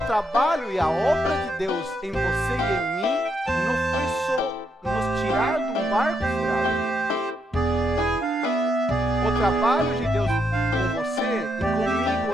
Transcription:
0.00 0.12 C4 medium
0.00 0.12 D4 medium
0.00 0.12 G4 medium
0.00 0.13 B4 medium
0.00 0.14 E5 medium
0.12 0.34 D5 medium
0.34 0.58 C4 medium
0.34 0.58 D4 medium
0.34 0.58 G4 medium
0.34 0.58 B4 medium
0.34 0.59 D5 medium
0.58 0.81 B4 medium
0.79 1.39 E2 loud
0.79 1.44 G4 medium
0.79 1.04 D5 medium
1.03 1.26 E5 loud
1.24 1.49 C4 medium
1.24 1.48 D4 medium
1.24 1.49 G4 medium
1.24 1.49 B4 medium
1.24 1.49 D5 loud
1.47 1.57 C5 medium
1.68 1.92 C4 medium
1.68 1.93 D4 medium
1.68 1.92 G4 medium
1.68 2.01 B4 medium
1.68 1.93 B4 medium
2.13 2.72 A1 loud
2.13 2.79 G4 medium
2.13 2.61 C5 loud
2.59 2.82 C4 medium
2.59 2.82 E4 medium
2.59 2.82 G4 medium
2.59 2.82 A4 medium
2.59 3.02 F5 loud
3.03 3.27 C4 medium
3.03 3.27 E4 medium
3.03 3.27 G4 medium
3.03 3.27 A4 medium
3.03 3.27 E5 loud
3.25 3.46 G5 medium
3.46 4.07 E2 loud
3.46 4.35 C5 medium
3.46 4.34 A5 loud
3.93 4.17 C4 medium
3.93 4.17 E4 medium
3.93 4.17 G4 medium
3.93 4.18 A4 medium
4.38 4.62 C4 medium
4.38 4.63 E4 medium
4.38 4.62 G4 medium
4.38 4.63 A4 medium
4.85 5.44 A1 medium
4.85 5.29 A3 medium
4.85 5.50 G4 medium
4.85 5.32 C5 medium
5.29 5.53 C4 medium
5.29 5.54 E4 medium
5.29 5.54 G4 medium
5.29 5.54 A4 medium
5.29 5.55 F5 loud
5.56 5.76 C4 medium
5.56 5.78 E5 medium
5.75 6.18 A3 medium
5.75 5.99 C4 medium
5.75 5.99 E4 medium
5.75 5.99 G4 medium
5.75 5.99 A4 medium
5.75 6.23 D5 loud
6.20 6.78 E2 medium
6.20 7.29 G4 medium
6.20 7.29 C5 medium
6.25 7.30 A3 medium
6.64 6.88 C4 medium
6.64 6.88 E4 medium
6.64 6.88 G4 medium
6.64 6.88 A4 medium
7.10 7.33 C4 medium
7.10 7.33 E4 medium
7.10 7.33 G4 medium
7.10 7.33 A4 medium
7.53 8.12 E1 loud
7.53 7.95 B3 medium
7.53 8.18 G#4 medium
7.53 8.00 D5 medium
7.97 8.21 D4 medium
7.97 8.21 E4 medium
7.97 8.20 E4 medium
7.97 8.21 G#4 medium
7.97 8.22 B4 medium
7.97 8.22 G#5 loud
8.22 8.42 D4 medium
8.22 8.44 F5 medium
8.43 8.87 B3 loud
8.43 8.67 D4 medium
8.43 8.67 E4 medium
8.43 8.67 G#4 medium
8.43 8.67 B4 medium
8.43 8.90 E5 loud
8.89 9.48 B1 loud
8.89 10.00 B3 loud
8.89 10.00 G#4 medium
8.89 10.07 D5 loud
9.36 9.58 D4 medium
9.36 9.58 E4 medium
9.36 9.59 G#4 medium
9.36 9.59 B4 medium
9.79 10.01 E1 medium
9.79 10.04 D4 medium
9.79 10.04 E4 medium
9.79 10.04 G#4 medium
9.79 10.04 B4 medium
10.03 10.23 G#1 medium
10.03 10.25 C4 medium
10.03 10.27 E5 medium
10.26 10.85 A1 medium
10.26 10.39 E4 medium
10.26 10.92 C5 medium
10.26 10.37 G5 medium
10.51 10.71 D4 medium
10.51 10.74 F5 medium
10.72 10.95 C4 medium
10.72 10.94 C4 medium
10.72 10.95 E4 soft
10.72 10.95 G4 medium
10.72 10.95 A4 medium
10.72 10.97 E5 medium
10.96 11.17 B3 medium
10.96 11.18 D5 medium
11.17 11.40 A3 medium
11.17 11.40 C4 medium
11.17 11.41 E4 medium
11.17 11.41 G4 medium
11.17 11.41 A4 medium
11.17 11.42 D5 medium
11.41 11.61 A3 medium
11.41 11.63 C5 medium
11.61 12.19 E2 loud
11.61 11.85 A3 loud
11.61 12.25 G4 medium
11.61 11.85 D5 medium
11.86 12.05 C4 medium
11.86 12.08 E5 loud
12.06 12.28 A3 medium
12.06 12.29 C4 medium
12.06 12.29 E4 medium
12.06 12.30 G4 medium
12.06 12.29 A4 medium
12.06 12.30 D5 medium
12.29 12.33 C5 medium

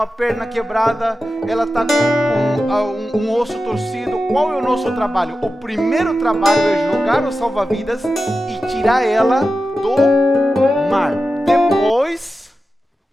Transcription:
0.29 0.82 G2 medium
0.29 1.76 B3 soft
0.86 1.39 D3 soft
1.21 2.57 E4 soft
1.42 1.95 G2 medium
1.77 1.89 B3 soft
1.89 2.57 D4 soft
2.00 2.34 B2 soft
2.35 2.57 C3 soft
2.57 3.10 D3 medium
2.57 4.62 C4 soft
3.14 3.67 A3 soft
3.49 4.05 F#4 soft
3.72 4.24 A2 soft
4.07 4.83 F#4 medium
4.29 4.81 A3 soft
4.63 4.83 C4 soft
4.85 5.38 G2 medium
4.85 6.32 B3 medium
5.43 5.95 D3 medium
5.78 7.14 E4 soft
5.99 6.52 G2 soft
6.34 6.46 B3 soft
6.46 7.13 D4 soft
6.56 7.09 D3 medium
6.93 7.11 B3 medium
7.13 7.66 D3 medium
7.13 9.18 C4 medium
7.70 8.23 A3 medium
8.04 8.16 E4 soft
8.16 8.62 F#4 soft
8.27 8.80 A2 medium
8.63 9.39 F#4 medium
8.84 9.36 A3 medium
9.19 9.39 C4 medium
9.41 9.93 G2 medium
9.41 9.76 G4 soft
9.76 11.47 G4 soft
9.97 10.50 G2 medium
9.97 10.54 C#4 medium
10.35 10.89 B3 soft
10.56 11.08 G2 medium
10.56 10.74 C#4 medium
10.74 11.90 D4 medium
10.90 11.66 B3 soft
11.12 11.64 G2 medium
11.48 11.69 F4 medium
11.69 11.90 G2 medium
11.69 11.90 G4 medium

